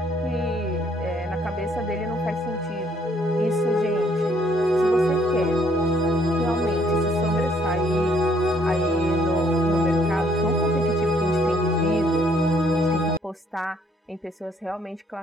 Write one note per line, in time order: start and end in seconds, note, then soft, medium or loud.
0.00 3.06 E2 medium
0.00 13.17 E3 medium
0.00 13.17 B4 medium
0.00 3.01 D#5 medium
0.00 13.17 G#5 medium
3.05 3.16 A4 medium
3.12 13.17 E2 medium
3.12 4.31 G#4 medium
3.12 13.17 D#5 medium
3.12 13.17 D#6 medium
4.29 5.45 F#4 loud
5.44 6.61 E4 medium
6.60 7.47 G#4 medium
7.74 8.89 F#4 medium
8.87 10.07 E4 medium
10.05 11.23 G#4 medium
11.21 11.79 F#4 medium
11.77 12.37 E4 medium
12.36 13.17 D#4 medium